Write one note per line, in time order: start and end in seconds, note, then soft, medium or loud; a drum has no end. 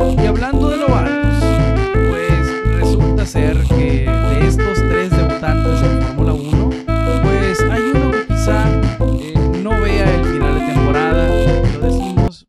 0.00 0.39 F1 medium
0.00 0.06 C5 loud
0.17 0.30 C4 medium
0.17 0.30 F4 medium
0.17 0.30 A4 medium
0.17 high conga medium
0.17 short guiro medium
0.35 short guiro medium
0.53 0.67 F1 loud
0.53 0.65 C4 medium
0.53 0.65 F4 medium
0.53 0.65 A4 medium
0.53 high conga soft
0.53 long guiro medium
0.71 1.05 E4 medium
0.88 1.02 A1 medium
0.88 1.07 C4 medium
0.88 1.07 F4 medium
0.88 1.07 B4 medium
0.88 high conga medium
0.88 low conga medium
0.88 short guiro medium
1.06 1.40 D4 medium
1.06 short guiro medium
1.23 1.80 A1 loud
1.23 high conga soft
1.23 long guiro medium
1.41 1.47 C4 medium
1.41 1.78 E4 medium
1.41 1.47 E4 medium
1.41 1.48 A4 medium
1.59 1.71 C4 medium
1.59 1.71 E4 medium
1.59 1.72 A4 medium
1.59 high conga medium
1.59 short guiro medium
1.76 1.96 G4 medium
1.76 short guiro medium
1.94 2.08 A1 medium
1.94 2.06 C4 medium
1.94 2.06 E4 medium
1.94 2.11 A4 medium
1.94 2.07 A4 medium
1.94 high conga soft
1.94 long guiro medium
2.12 2.80 A4 medium
2.29 2.44 C2 medium
2.29 2.48 C4 medium
2.29 2.48 E4 medium
2.29 2.48 A4 medium
2.29 high conga medium
2.29 short guiro medium
2.47 short guiro medium
2.65 3.21 A1 loud
2.65 high conga soft
2.65 long guiro medium
2.81 2.88 C4 medium
2.81 2.88 E4 medium
2.81 2.89 A4 loud
2.99 3.12 C4 medium
2.99 3.12 E4 medium
2.99 3.13 A4 loud
2.99 high conga medium
2.99 short guiro medium
3.18 short guiro medium
3.35 3.50 A1 medium
3.35 3.47 C4 medium
3.35 3.48 E4 medium
3.35 3.48 A4 medium
3.35 high conga soft
3.35 long guiro medium
3.53 3.69 C2 medium
3.70 3.87 B1 medium
3.70 3.89 C4 medium
3.70 3.89 E4 medium
3.70 3.89 B4 loud
3.70 high conga medium
3.70 low conga medium
3.70 short guiro medium
3.88 4.04 A1 medium
3.88 short guiro medium
4.06 4.63 A1 loud
4.06 4.39 E4 medium
4.06 high conga soft
4.06 long guiro medium
4.23 4.29 C4 medium
4.23 4.30 E4 medium
4.23 4.30 A4 medium
4.41 4.53 C4 medium
4.41 4.54 E4 medium
4.41 4.49 G4 medium
4.41 4.54 G4 medium
4.41 high conga medium
4.41 short guiro medium
4.59 4.92 A4 loud
4.59 short guiro medium
4.76 4.91 A1 medium
4.76 4.89 C4 medium
4.76 4.89 E4 medium
4.76 4.89 G4 medium
4.76 high conga soft
4.76 long guiro medium
4.93 5.02 A4 loud
5.11 5.26 C2 medium
5.11 5.30 C4 medium
5.11 5.28 E4 medium
5.11 5.31 E4 medium
5.11 5.31 A4 medium
5.11 high conga medium
5.11 short guiro medium
5.29 5.37 E4 medium
5.29 short guiro medium
5.46 6.04 A1 medium
5.46 6.13 E4 medium
5.46 high conga soft
5.46 long guiro medium
5.65 5.71 C4 medium
5.65 5.71 E4 medium
5.65 5.71 B4 medium
5.82 5.95 C4 medium
5.82 5.95 E4 medium
5.82 5.95 C5 medium
5.82 high conga medium
5.82 short guiro medium
6.01 short guiro medium
6.17 6.32 A1 medium
6.17 6.30 C4 medium
6.17 6.30 E4 medium
6.17 6.30 A4 medium
6.17 high conga soft
6.17 long guiro medium
6.53 6.67 C2 medium
6.53 6.71 C4 medium
6.53 6.72 E4 medium
6.53 6.72 A4 medium
6.53 high conga medium
6.53 low conga medium
6.53 short guiro medium
6.71 short guiro medium
6.88 7.45 A1 medium
6.88 7.25 E4 medium
6.88 high conga soft
6.88 long guiro medium
7.06 7.12 C4 medium
7.06 7.12 E4 medium
7.06 7.13 B4 medium
7.23 7.36 C4 medium
7.23 7.36 E4 medium
7.23 7.43 G4 loud
7.23 7.37 A4 medium
7.23 high conga medium
7.23 short guiro medium
7.41 7.58 A4 medium
7.41 short guiro medium
7.59 7.73 A1 medium
7.59 7.71 C4 medium
7.59 7.72 E4 medium
7.59 7.67 A4 loud
7.59 7.72 A4 medium
7.59 high conga soft
7.59 long guiro medium
7.77 7.93 A4 medium
7.94 8.09 C2 medium
7.94 8.13 C4 medium
7.94 8.13 E4 medium
7.94 8.11 G4 medium
7.94 8.13 C5 medium
7.94 high conga medium
7.94 short guiro medium
8.12 8.20 A4 medium
8.12 short guiro medium
8.29 8.86 A1 loud
8.29 8.96 E4 medium
8.29 high conga soft
8.29 long guiro medium
8.47 8.53 C4 medium
8.47 8.53 E4 medium
8.47 8.54 C5 medium
8.64 8.77 C4 medium
8.64 8.77 E4 medium
8.64 8.78 A4 medium
8.64 high conga medium
8.64 short guiro medium
8.82 low conga medium
8.82 short guiro medium
9.00 9.14 A1 medium
9.00 9.13 C4 medium
9.00 9.13 E4 medium
9.00 9.13 C5 medium
9.00 high conga soft
9.00 long guiro medium
9.35 9.49 C2 medium
9.35 9.54 C4 medium
9.35 9.54 E4 medium
9.35 9.54 A4 medium
9.35 high conga medium
9.35 low conga medium
9.35 short guiro medium
9.53 short guiro medium
9.70 10.27 F1 medium
9.70 9.87 F4 medium
9.70 9.87 A4 medium
9.70 high conga soft
9.70 long guiro medium
9.88 9.94 C4 medium
9.88 10.05 E4 medium
9.88 9.95 F4 medium
9.88 10.05 G4 medium
9.88 9.95 A4 medium
10.05 10.18 C4 medium
10.05 10.22 C4 medium
10.05 10.18 F4 medium
10.05 10.26 G4 medium
10.05 10.19 C5 medium
10.05 high conga medium
10.05 short guiro medium
10.23 10.41 F4 medium
10.23 10.43 A4 medium
10.23 short guiro medium
10.40 10.55 F1 medium
10.40 10.53 C4 medium
10.40 10.59 C4 medium
10.40 10.53 F4 medium
10.40 10.59 G4 medium
10.40 10.54 A4 medium
10.40 high conga soft
10.40 long guiro medium
10.59 10.75 D4 medium
10.59 10.79 F4 medium
10.75 10.91 A1 loud
10.75 10.94 C4 medium
10.75 10.95 F4 medium
10.75 10.94 G4 medium
10.75 10.95 A4 medium
10.75 high conga medium
10.75 short guiro medium
10.94 11.11 F4 medium
10.94 11.14 A4 loud
10.94 short guiro medium
11.11 11.68 F1 medium
11.11 11.65 F4 medium
11.11 11.65 C5 medium
11.11 high conga soft
11.11 long guiro medium
11.29 11.35 C4 medium
11.29 11.35 F4 medium
11.29 11.36 A4 medium
11.46 11.59 C4 medium
11.46 11.59 F4 medium
11.46 11.60 B4 medium
11.46 high conga medium
11.46 short guiro medium
11.63 low conga medium
11.63 short guiro medium
11.82 11.96 F1 medium
11.82 11.94 C4 medium
11.82 11.94 F4 medium
11.82 11.95 B4 medium
11.82 high conga soft
11.82 long guiro medium
12.00 12.16 G5 medium
12.17 12.28 A1 medium
12.17 12.28 C4 medium
12.17 12.28 F4 medium
12.17 12.28 A4 loud
12.17 12.28 F5 medium
12.17 high conga medium
12.17 low conga medium
12.17 short guiro medium